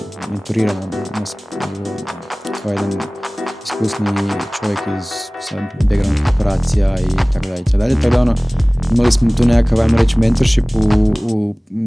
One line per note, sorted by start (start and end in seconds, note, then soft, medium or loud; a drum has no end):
0.12 0.21 D2 loud
0.12 closed hi-hat medium
0.12 shaker medium
0.22 0.57 E1 medium
0.22 clap medium
0.22 closed hi-hat medium
0.22 shaker soft
0.35 closed hi-hat soft
0.35 shaker soft
0.45 closed hi-hat medium
0.45 open hi-hat loud
0.58 0.91 E1 medium
0.58 0.68 G3 medium
0.58 0.68 B3 medium
0.58 0.68 E4 medium
0.58 0.68 F#4 loud
0.58 closed hi-hat soft
0.58 shaker medium
0.69 snare loud
0.69 clap medium
0.69 closed hi-hat medium
0.69 shaker soft
0.82 closed hi-hat soft
0.82 shaker soft
0.92 1.14 E1 medium
0.92 1.00 G3 medium
0.92 1.00 B3 medium
0.92 1.00 E4 medium
0.92 1.00 F#4 loud
0.92 snare soft
0.92 closed hi-hat medium
0.92 open hi-hat medium
1.05 closed hi-hat medium
1.05 shaker medium
1.15 1.37 E1 medium
1.15 clap medium
1.15 closed hi-hat medium
1.15 shaker medium
1.29 shaker soft
1.39 1.73 E1 medium
1.39 closed hi-hat medium
1.39 open hi-hat loud
1.52 1.58 G3 medium
1.52 1.58 B3 medium
1.52 1.58 E4 medium
1.52 1.58 F#4 medium
1.52 closed hi-hat medium
1.52 shaker medium
1.62 snare loud
1.62 clap medium
1.62 closed hi-hat medium
1.62 shaker soft
1.75 closed hi-hat soft
1.75 shaker soft
1.85 1.97 G3 medium
1.85 1.97 B3 medium
1.85 1.97 E4 medium
1.85 1.97 F#4 medium
1.85 closed hi-hat medium
1.85 open hi-hat loud
1.98 2.07 E1 loud
1.98 closed hi-hat medium
1.98 shaker medium
2.08 2.43 E1 loud
2.08 clap medium
2.08 closed hi-hat medium
2.08 shaker soft
2.21 snare soft
2.21 shaker soft
2.31 snare soft
2.31 clap medium
2.31 closed hi-hat medium
2.31 open hi-hat loud
2.45 2.66 E1 loud
2.45 2.51 G3 medium
2.45 2.51 B3 medium
2.45 2.51 E4 medium
2.45 2.51 F#4 medium
2.45 closed hi-hat soft
2.45 shaker medium
2.55 snare loud
2.55 clap medium
2.55 closed hi-hat medium
2.55 shaker soft
2.68 2.89 E1 loud
2.68 closed hi-hat soft
2.68 shaker soft
2.78 3.00 G3 medium
2.78 3.00 B3 medium
2.78 3.00 E4 medium
2.78 3.00 G4 medium
2.78 clap medium
2.78 closed hi-hat medium
2.78 open hi-hat medium
2.91 3.36 E1 loud
2.91 closed hi-hat medium
2.91 shaker medium
3.01 clap medium
3.01 closed hi-hat medium
3.01 shaker medium
3.15 shaker soft
3.25 clap medium
3.25 open hi-hat loud
3.25 open hi-hat medium
3.38 3.44 G3 medium
3.38 3.44 B3 medium
3.38 3.44 E4 medium
3.38 3.44 F#4 loud
3.38 closed hi-hat medium
3.38 shaker medium
3.48 snare loud
3.48 clap medium
3.48 closed hi-hat medium
3.48 shaker medium
3.61 closed hi-hat soft
3.61 shaker soft
3.71 3.93 G3 medium
3.71 3.93 B3 medium
3.71 3.93 E4 medium
3.71 3.93 G4 medium
3.71 clap medium
3.71 closed hi-hat medium
3.71 open hi-hat loud
3.84 3.93 D2 loud
3.84 closed hi-hat medium
3.84 shaker medium
3.94 4.29 E1 loud
3.94 clap medium
3.94 closed hi-hat medium
3.94 shaker medium
4.07 clap medium
4.07 closed hi-hat soft
4.07 shaker soft
4.18 clap loud
4.18 closed hi-hat medium
4.18 open hi-hat loud
4.31 4.63 E1 loud
4.31 4.37 G3 loud
4.31 4.37 B3 medium
4.31 4.37 E4 medium
4.31 4.37 F#4 loud
4.31 clap medium
4.31 closed hi-hat soft
4.31 shaker medium
4.41 snare loud
4.41 clap medium
4.41 closed hi-hat medium
4.41 shaker medium
4.54 clap medium
4.54 closed hi-hat soft
4.54 shaker soft
4.64 4.86 E1 loud
4.64 snare soft
4.64 clap loud
4.64 closed hi-hat medium
4.64 open hi-hat loud
4.77 4.83 G3 loud
4.77 4.83 B3 medium
4.77 4.83 E4 medium
4.77 4.83 F#4 loud
4.77 clap medium
4.77 closed hi-hat medium
4.77 shaker medium
4.88 4.95 G3 loud
4.88 4.95 B3 loud
4.88 4.95 E4 medium
4.88 4.95 F#4 loud
5.11 5.18 G3 loud
5.11 5.18 B3 medium
5.11 5.18 E4 medium
5.11 5.18 F#4 loud
5.34 5.42 G3 loud
5.34 5.42 B3 medium
5.34 5.42 E4 medium
5.34 5.42 F#4 loud
5.34 high tom medium
5.47 snare medium
5.57 5.65 G3 loud
5.57 5.65 B3 loud
5.57 5.65 E4 medium
5.57 5.65 F#4 loud
5.70 mid tom medium
5.81 6.02 E1 loud
5.81 kick loud
5.81 closed hi-hat medium
5.81 shaker medium
5.93 snare soft
5.93 shaker soft
6.04 6.25 D2 medium
6.04 snare soft
6.04 closed hi-hat medium
6.04 open hi-hat loud
6.17 finger snap medium
6.17 closed hi-hat medium
6.17 shaker medium
6.27 6.49 E1 medium
6.27 kick loud
6.27 snare loud
6.27 clap loud
6.27 closed hi-hat medium
6.27 shaker medium
6.40 closed hi-hat soft
6.40 shaker soft
6.50 6.95 E1 loud
6.50 closed hi-hat medium
6.50 open hi-hat medium
6.63 closed hi-hat medium
6.63 shaker medium
6.74 kick loud
6.74 closed hi-hat medium
6.74 shaker medium
6.87 shaker soft
6.97 7.31 E1 medium
6.97 open hi-hat loud
6.97 open hi-hat medium
7.10 closed hi-hat medium
7.10 shaker medium
7.20 kick loud
7.20 snare loud
7.20 clap loud
7.20 closed hi-hat medium
7.20 shaker medium
7.33 7.42 E1 loud
7.33 closed hi-hat soft
7.33 shaker soft
7.43 finger snap medium
7.43 closed hi-hat medium
7.43 open hi-hat medium
7.56 closed hi-hat medium
7.56 shaker medium
7.66 kick loud
7.66 closed hi-hat loud
7.66 closed hi-hat medium
7.66 shaker medium
7.80 closed hi-hat soft
7.80 shaker soft
7.90 8.12 D2 loud
7.90 closed hi-hat medium
7.90 open hi-hat loud
8.03 finger snap medium
8.03 closed hi-hat medium
8.03 closed hi-hat soft
8.03 shaker medium
8.13 8.47 E1 loud
8.13 kick loud
8.13 snare loud
8.13 clap loud
8.13 closed hi-hat medium
8.13 shaker medium
8.26 closed hi-hat soft
8.26 shaker soft
8.36 snare soft
8.36 closed hi-hat medium
8.36 open hi-hat loud
8.49 8.71 E1 loud
8.49 closed hi-hat medium
8.49 shaker medium
8.60 kick loud
8.60 closed hi-hat medium
8.60 shaker medium
8.73 8.94 E1 loud
8.73 shaker soft
8.83 closed hi-hat medium
8.83 open hi-hat loud
8.96 9.17 E1 loud
8.96 closed hi-hat medium
8.96 shaker medium
9.06 kick loud
9.06 snare loud
9.06 clap loud
9.06 closed hi-hat medium
9.06 shaker medium
9.19 9.28 E1 loud
9.19 closed hi-hat soft
9.19 shaker soft
9.29 9.51 E1 loud
9.29 closed hi-hat medium
9.29 open hi-hat loud
9.43 finger snap medium
9.43 closed hi-hat medium
9.43 shaker medium
9.53 9.74 E1 loud
9.53 kick loud
9.53 closed hi-hat medium
9.53 shaker medium
9.66 snare soft
9.66 shaker soft
9.76 9.98 D2 loud
9.76 snare soft
9.76 closed hi-hat medium
9.76 open hi-hat loud
9.89 finger snap medium
9.89 closed hi-hat soft
9.89 shaker medium
9.99 10.21 E1 loud
9.99 kick loud
9.99 snare loud
9.99 clap loud
9.99 closed hi-hat medium
9.99 shaker soft
10.12 closed hi-hat soft
10.12 shaker soft
10.22 10.67 E1 loud
10.22 closed hi-hat medium
10.22 open hi-hat medium
10.35 closed hi-hat medium
10.35 shaker medium
10.46 kick loud
10.46 closed hi-hat medium
10.46 shaker medium
10.59 shaker soft
10.69 11.03 E1 medium
10.69 open hi-hat loud
10.69 open hi-hat medium
10.82 closed hi-hat medium
10.82 shaker medium
10.91 kick loud
10.91 snare loud
10.91 clap loud
10.91 closed hi-hat loud
10.91 closed hi-hat medium
10.91 shaker medium
11.05 11.14 E1 loud
11.05 closed hi-hat soft
11.05 shaker soft
11.15 finger snap medium
11.15 closed hi-hat medium
11.15 open hi-hat loud
11.29 closed hi-hat medium
11.29 shaker medium